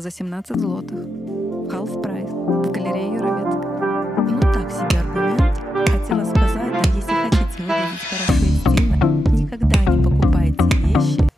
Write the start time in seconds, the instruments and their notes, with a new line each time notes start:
0.54 supersaw synth C3 F3 A3 D4, synth pluck F3 C4 D4, horn section G3 G4
0.92 horn section F3 F4
1.27 horn section G3 G4
1.51 horn section F3 F4
1.88 horn section F3 F4
2.48 synth pluck F3 C4 D4, supersaw synth G3, horn section G3 G4
2.85 horn section F3 F4
3.20 horn section G3 G4
3.45 horn section F3 F4
3.82 horn section G3 G4
4.17 supersaw synth A#2 D3, synth pluck G3 A#3 D4
4.41 horn section G3 G4, kick
4.79 horn section F3 F4
4.90 finger snap, kick
5.14 horn section G3 G4
5.38 horn section F3 F4, kick
5.75 horn section G3 G4
5.87 finger snap, kick
6.11 supersaw synth C3 F3 A3 E4, synth pluck F3 A3 E4
6.35 horn section A3 A4, kick
6.73 horn section F3 F4
6.84 finger snap, kick
7.08 horn section E3 E4
7.32 horn section F3 F4, kick, snare, reverse cymbal
7.69 horn section E3 E4
8.29 picked electric bass D2, synth pluck F3 C4 D4, kick, crash, impact
8.66 picked electric bass C2, synth pluck F3 C4 D4
8.77 finger snap, kick
8.90 picked electric bass D2
9.01 picked electric bass D3, synth pluck F3 C4 E4
9.26 picked electric bass D3, kick
9.63 picked electric bass D2
9.74 finger snap, kick
9.86 picked electric bass D2, synth pluck F3 C4 F4
9.98 picked electric bass C2
10.11 picked electric bass C#2
10.22 picked electric bass D2, synth pluck F3 C4 D4, kick
10.59 picked electric bass F2, synth pluck F3 C4 D4
10.71 finger snap, kick
10.84 picked electric bass D2
10.95 picked electric bass D3, synth pluck F3 C4 D4
11.19 picked electric bass D3, kick